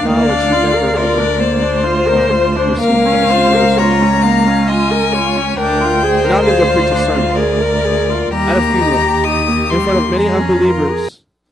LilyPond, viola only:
\new Staff \with { instrumentName = "Viola" } { \time 3/4 \key bes \mixolydian \tempo 4 = 66 bes16 d'16 f'16 bes'16 f'16 d'16 bes16 d'16 f'16 bes'16 f'16 d'16 | \key bes \dorian bes16 des'16 f'16 bes'16 f'16 des'16 bes16 des'16 f'16 bes'16 f'16 des'16 | d'16 f'16 aes'16 bes'16 aes'16 f'16 d'16 f'16 aes'16 bes'16 aes'16 f'16 | g16 bes16 ees'16 g'16 ees'16 bes16 g16 bes16 aes16 des'16 f'16 aes'16 | }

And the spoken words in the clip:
knowledge, he never, ever um, received Christ. He never surrendered his life to Christ. And now I'm going to go preach a sermon at a funeral in front of many unbelievers.